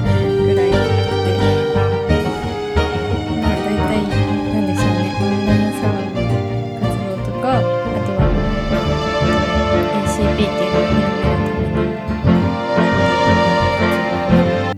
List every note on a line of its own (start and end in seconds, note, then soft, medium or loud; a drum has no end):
0.04 0.12 G1 medium
0.04 0.12 G2 medium
0.04 0.71 G4 loud
0.04 0.20 A#4 medium
0.04 0.21 D5 medium
0.10 2.07 G5 medium
0.21 0.28 G2 medium
0.21 0.30 G4 medium
0.21 0.28 A#4 medium
0.37 0.46 G1 medium
0.37 0.46 G2 medium
0.37 0.45 A#4 medium
0.37 0.46 A#4 medium
0.72 0.79 G1 loud
0.72 0.80 G2 medium
0.72 0.86 D3 medium
0.72 0.85 G3 medium
0.72 0.88 A#4 medium
0.72 1.05 A#4 loud
0.72 0.88 D5 medium
0.89 0.96 G2 medium
0.89 0.96 G4 medium
0.89 0.97 A#4 medium
1.06 1.13 G1 medium
1.06 1.14 G2 medium
1.06 2.07 A#4 loud
1.06 1.14 A#4 medium
1.24 1.31 G2 medium
1.24 1.31 G4 medium
1.24 1.31 A#4 medium
1.40 1.48 G1 loud
1.40 1.47 G2 medium
1.40 1.56 A#4 medium
1.40 1.57 D5 medium
1.74 1.82 G1 medium
1.74 1.81 G2 medium
1.74 1.86 D3 medium
1.74 1.86 G3 medium
1.74 1.81 A#4 medium
1.74 1.82 A#4 medium
1.92 1.98 G2 medium
1.92 1.99 G4 medium
1.92 1.98 A#4 medium
2.08 2.15 D#2 loud
2.08 2.16 D#2 medium
2.08 3.11 G#4 loud
2.08 2.25 A#4 medium
2.08 2.25 D#5 medium
2.08 4.08 F#5 medium
2.25 2.32 D#2 medium
2.25 2.32 F#4 medium
2.25 2.32 A#4 medium
2.42 2.49 D#2 medium
2.42 2.49 A#4 medium
2.42 2.50 A#4 medium
2.75 2.82 D#2 medium
2.75 2.84 D#2 medium
2.75 2.88 D#3 medium
2.75 2.88 F#3 medium
2.75 2.92 A#4 medium
2.75 2.93 D#5 medium
2.92 3.01 D#2 medium
2.92 2.99 F#4 medium
2.92 3.00 A#4 medium
3.10 3.17 D#2 medium
3.10 3.18 D#2 medium
3.10 4.11 D#4 loud
3.10 3.17 A#4 medium
3.26 3.34 D#2 medium
3.26 3.33 F#4 medium
3.26 3.34 A#4 medium
3.42 3.51 D#2 medium
3.42 3.52 D#2 medium
3.42 3.60 A#4 medium
3.42 3.59 D#5 medium
3.77 3.84 D#2 medium
3.77 3.85 D#2 medium
3.77 3.90 D#3 medium
3.77 3.90 F#3 medium
3.77 3.84 A#4 medium
3.92 4.02 D#2 medium
3.92 4.00 F#4 medium
3.92 4.01 A#4 medium
4.10 4.20 G#1 medium
4.10 4.18 G#2 medium
4.10 5.13 D4 loud
4.10 4.26 C5 medium
4.10 4.27 D#5 medium
4.14 6.17 G#5 medium
4.27 4.35 G#2 medium
4.27 4.35 G#4 soft
4.27 4.35 C5 medium
4.44 4.55 G#1 medium
4.44 4.52 G#2 medium
4.44 4.52 C5 medium
4.44 4.53 C5 medium
4.77 4.87 G#1 medium
4.77 4.87 G#2 medium
4.77 4.92 G#3 medium
4.77 4.94 C5 medium
4.77 4.96 D#5 medium
4.81 4.93 D#3 medium
4.96 5.04 G#2 medium
4.96 5.05 G#4 medium
4.96 5.03 C5 medium
5.13 5.21 G#1 medium
5.13 5.20 G#2 medium
5.13 6.14 C4 medium
5.13 5.20 C5 medium
5.13 5.22 C5 medium
5.30 5.37 G#2 medium
5.30 5.38 G#4 medium
5.30 5.38 C5 medium
5.47 5.55 G#1 medium
5.47 5.54 G#2 medium
5.47 5.63 C5 medium
5.47 5.64 D#5 medium
5.81 5.90 G#1 medium
5.81 5.88 G#2 medium
5.81 5.94 D#3 medium
5.81 5.94 G#3 medium
5.81 5.88 C5 medium
5.81 5.89 C5 medium
5.98 6.05 G#2 medium
5.98 6.05 G#4 medium
5.98 6.05 C5 medium
6.14 6.24 A#1 medium
6.14 6.21 A#2 medium
6.14 6.31 D5 medium
6.14 7.15 F5 medium
6.18 6.99 A#3 medium
6.31 6.38 A#2 soft
6.31 6.39 F4 soft
6.31 6.39 D5 soft
6.49 6.58 A#1 soft
6.49 6.56 A#2 soft
6.49 6.56 A#4 medium
6.49 6.56 D5 soft
6.82 6.92 A#1 medium
6.82 6.89 A#2 medium
6.82 6.96 D3 medium
6.82 6.96 F3 medium
6.82 6.99 D5 medium
6.99 7.06 A#2 soft
6.99 7.07 F4 medium
6.99 7.07 D5 medium
7.16 7.26 A#1 soft
7.16 7.23 A#2 medium
7.16 8.15 F4 medium
7.16 7.24 A#4 medium
7.16 8.14 C5 medium
7.16 8.15 C5 loud
7.16 7.24 D5 soft
7.33 7.40 A#2 soft
7.33 7.40 F4 medium
7.33 7.41 D5 medium
7.50 7.59 A#1 medium
7.50 7.57 A#2 medium
7.50 7.67 D5 medium
7.84 7.92 A#1 soft
7.84 7.91 A#2 soft
7.84 7.98 D3 medium
7.84 7.97 F3 medium
7.84 7.92 A#4 soft
7.84 7.92 D5 medium
8.01 8.08 A#2 soft
8.01 8.09 F4 medium
8.01 8.10 D5 soft
8.18 8.25 D2 medium
8.18 8.26 D2 medium
8.18 9.17 D3 medium
8.18 12.22 F3 medium
8.18 8.35 F3 medium
8.18 12.22 A3 medium
8.18 8.35 A3 medium
8.18 12.22 D4 medium
8.18 12.22 F4 medium
8.18 10.18 A4 loud
8.18 10.20 D5 loud
8.18 10.21 D5 loud
8.18 impact medium
8.35 8.42 D2 medium
8.35 8.44 F3 medium
8.35 8.43 G3 medium
8.69 8.76 D2 medium
8.69 8.87 F3 medium
8.69 8.87 A3 medium
8.86 8.93 D2 medium
8.86 8.94 D2 medium
8.86 8.94 F3 medium
8.86 8.94 G3 medium
9.04 9.11 D2 medium
9.04 9.12 F3 medium
9.04 9.11 A3 medium
9.20 9.27 D2 medium
9.20 9.28 D2 medium
9.20 9.37 F3 medium
9.20 9.37 A3 medium
9.37 9.44 D2 medium
9.37 9.46 F3 medium
9.37 9.46 G3 medium
9.53 9.60 D2 medium
9.53 9.61 D2 medium
9.53 9.62 F3 medium
9.53 9.62 A3 medium
9.71 9.78 D2 medium
9.71 9.87 F3 loud
9.71 9.87 A3 medium
10.05 10.12 D2 medium
10.05 10.13 F3 medium
10.05 10.13 A3 medium
10.21 10.28 D2 loud
10.21 10.29 D2 medium
10.21 10.37 F3 medium
10.21 10.38 A3 medium
10.21 11.22 A4 medium
10.21 11.22 D5 loud
10.38 10.45 D2 medium
10.38 10.46 F3 medium
10.38 10.46 G3 medium
10.72 10.79 D2 medium
10.72 10.89 F3 medium
10.72 10.90 A3 medium
10.89 10.96 D2 medium
10.89 10.97 D2 medium
10.89 10.97 F3 medium
10.89 10.97 G3 medium
11.06 11.13 D2 medium
11.06 11.14 F3 medium
11.06 11.14 A3 medium
11.22 11.30 D2 loud
11.22 11.40 F3 medium
11.22 11.40 A3 medium
11.22 11.58 F4 medium
11.22 11.58 A4 medium
11.39 11.46 D2 medium
11.39 11.49 F3 medium
11.39 11.49 G3 medium
11.57 11.64 D2 medium
11.57 11.65 D2 medium
11.57 11.66 F3 medium
11.57 11.65 A3 medium
11.73 11.80 D2 medium
11.73 11.91 F3 medium
11.73 11.91 A3 loud
12.08 12.15 D2 medium
12.08 12.16 F3 medium
12.08 12.16 A3 medium
12.22 12.31 F1 medium
12.22 12.31 F2 loud
12.22 14.73 F3 medium
12.22 14.73 C4 medium
12.22 14.73 F4 medium
12.22 14.25 A#4 loud
12.22 14.23 D5 loud
12.22 14.25 D5 loud
12.26 12.42 F3 medium
12.26 12.42 A3 loud
12.26 14.73 C4 medium
12.42 12.49 F2 medium
12.42 12.50 F3 medium
12.42 12.50 G3 medium
12.75 12.82 F2 loud
12.75 12.93 F3 medium
12.75 12.93 A3 loud
12.93 13.00 F1 medium
12.93 13.00 F2 medium
12.93 13.01 F3 medium
12.93 13.01 G3 medium
13.10 13.17 F2 medium
13.10 13.18 F3 medium
13.10 13.18 A3 medium
13.27 13.34 F1 medium
13.27 13.34 F2 loud
13.27 13.43 F3 medium
13.27 13.43 A3 loud
13.44 13.51 F2 medium
13.44 13.52 F3 medium
13.44 13.51 G3 medium
13.60 13.67 F1 medium
13.60 13.68 F2 medium
13.60 13.69 F3 medium
13.60 13.69 A3 medium
13.78 13.85 F2 loud
13.78 13.95 F3 loud
13.78 13.94 A3 loud
14.11 14.18 F2 medium
14.11 14.19 F3 medium
14.11 14.20 A3 medium
14.28 14.36 F1 medium
14.28 14.35 F2 loud
14.28 14.44 F3 loud
14.28 14.45 A3 loud
14.28 14.73 A4 loud
14.28 14.73 C5 loud
14.28 14.73 C5 medium
14.45 14.52 F2 medium
14.45 14.52 F3 medium
14.45 14.52 G3 medium